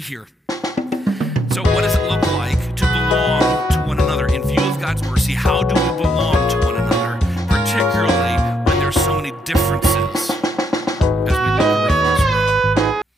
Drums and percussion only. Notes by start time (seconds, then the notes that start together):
0.49 snare
0.64 snare
0.77 high tom
0.92 high tom
1.07 mid tom
1.20 mid tom
1.36 floor tom
1.51 floor tom
1.65 kick, crash, tambourine
1.93 kick, closed hi-hat
2.23 snare, closed hi-hat, tambourine
2.52 kick, closed hi-hat
2.82 kick, closed hi-hat, tambourine
3.11 closed hi-hat
3.40 snare, closed hi-hat, tambourine
3.70 kick, closed hi-hat
3.99 kick, closed hi-hat, tambourine
4.28 kick, closed hi-hat
4.57 snare, closed hi-hat, tambourine
4.87 closed hi-hat
5.02 snare
5.16 kick, closed hi-hat, tambourine
5.45 kick, closed hi-hat
5.75 snare, closed hi-hat, tambourine
6.04 kick, open hi-hat
6.19 snare
6.33 kick, closed hi-hat, tambourine
6.61 kick, closed hi-hat
6.91 snare, closed hi-hat, tambourine
7.21 kick, closed hi-hat
7.36 snare
7.50 kick, closed hi-hat, tambourine
7.80 closed hi-hat
8.08 snare, closed hi-hat, tambourine
8.38 kick, closed hi-hat
8.67 kick, snare, crash
8.96 kick, snare
9.55 kick, snare
9.84 kick, snare, crash
10.15 snare
10.29 snare
10.43 snare
10.58 snare
10.73 snare
10.87 snare
11.01 kick, closed hi-hat
11.29 kick, closed hi-hat
11.60 snare, closed hi-hat
11.89 kick, closed hi-hat
12.04 snare, closed hi-hat
12.18 kick, closed hi-hat
12.47 closed hi-hat
12.76 snare, closed hi-hat